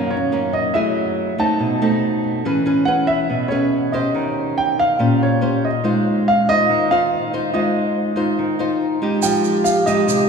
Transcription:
Already playing: F#2 D#3 A#3 C#4 F5
0.11 C#5
0.32 D#3 A#3 C#4
0.53 D#5
0.74 F#3 A3 E4 G#4 E5
1.38 A3 C4 D#4 A5
1.60 B2
1.82 A3 C4 D#4
2.45 E3 C#4 G#4 B4
2.66 C#4 G#4 B4
2.85 C#4 G#4 B4 F#5
3.07 E5
3.30 B2
3.48 C#4 G#4 B4 C#5
3.92 C#4 G4 C5 D#5
4.15 D#3
4.58 G5
4.79 F5
4.99 A#2 C#4 G4 C5
5.23 C#5
5.41 C#4 G4 C5
5.65 D#5
5.84 G#3 D#4 F4 C5
6.28 F5
6.49 D#4 F4 C5 D#5
6.69 D#3
6.91 D#4 F4 C5 F5
7.33 D#4 F4 C5
7.53 G#3 D#4 F4 C5 D#5
8.16 D#4 F4 C5
8.39 D#3
8.59 D#4 F4 C5
9.02 G#3 D#4 G4
9.21 F3 G4 G5, shaker
9.44 shaker
9.64 F5, shaker
9.86 G#3 D#4 G4 D#5, shaker
10.07 C3, shaker

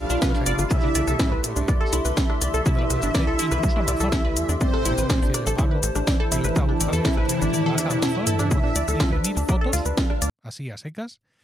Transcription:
Already playing: D3 A3 F4 G4 D5 F5 B5
0.10 B1 D4, shaker
0.22 B4, kick, snare, shaker
0.34 D4
0.46 G1 D5, closed hi-hat, shaker
0.59 G1 F4, cross-stick, shaker
0.71 E4 E5, kick, shaker
0.83 D4
0.93 C2 D5 C6, closed hi-hat, shaker
0.98 E5
1.07 C2 A4, cross-stick, shaker
1.19 E4, kick, snare, shaker
1.32 C2 B4
1.44 closed hi-hat, shaker
1.56 C2 D4, shaker
1.68 D5, kick, cross-stick, shaker
1.81 A4
1.93 C2 E4, closed hi-hat, shaker
2.05 C2 B4, shaker
2.17 E4 E5, kick, snare, shaker
2.30 D4, cross-stick
2.41 C2 D5, closed hi-hat, shaker
2.54 C2 A4, shaker
2.66 E4, kick, shaker
2.78 B4
2.90 C2, cross-stick, closed hi-hat, shaker
3.03 G1 D4, shaker
3.15 D5, kick, snare, shaker
3.27 C2 A4
3.39 E4, closed hi-hat, shaker
3.52 C2 B4, cross-stick, shaker
3.63 kick, shaker
3.76 D4
3.88 C2 D5, closed hi-hat, shaker
4.00 C2 A4, shaker
4.12 E4, kick, cross-stick, snare, shaker
4.25 B4
4.37 E2, closed hi-hat, shaker
4.49 E2 D4, shaker
4.61 C4 C5 D5, kick, shaker
4.73 A4 C5, cross-stick
4.85 A1 E4, closed hi-hat, shaker
4.98 A1 B4 A5, shaker
5.10 kick, snare, shaker
5.22 A1 D4
5.34 D5, cross-stick, closed hi-hat, shaker
5.47 A1 A4, shaker
5.58 E4, kick, shaker
5.71 B4
5.83 A1, closed hi-hat, shaker
5.95 A1 D4, cross-stick, shaker
6.07 E3 E4 D5, kick, snare, shaker
6.20 A4
6.32 A1 E4, closed hi-hat, shaker
6.44 A1 B4, shaker
6.56 kick, cross-stick, shaker
6.69 D4
6.80 A1 D5, closed hi-hat, shaker
6.93 E2 A4, shaker
7.05 E4, kick, snare, shaker
7.17 A1 B4, cross-stick
7.29 closed hi-hat, shaker
7.42 A1 D4, shaker
7.54 D5, high tom, shaker
7.66 A4, high tom
7.78 D4, cross-stick, closed hi-hat, shaker
7.90 D4, mid tom, shaker
8.02 snare, mid tom, shaker
8.15 E4
8.27 A4, closed hi-hat, mid tom, shaker
8.39 D4, cross-stick, mid tom, shaker
8.51 D3 A3 D4 E4 E5, kick, shaker
8.57 D5
8.64 D4
8.76 D2 D5, closed hi-hat, shaker
8.88 D2 A4, cross-stick, shaker
9.00 F4, kick, snare, shaker
9.12 D2 B4
9.24 closed hi-hat, shaker
9.37 D2 D4, shaker
9.49 D5, kick, cross-stick, shaker
9.61 A4
9.73 D2 F4, closed hi-hat, shaker
9.86 D2 B4, shaker
9.97 F4 F5, kick, snare, shaker
10.10 D4, cross-stick
10.22 D2 D5, closed hi-hat, shaker

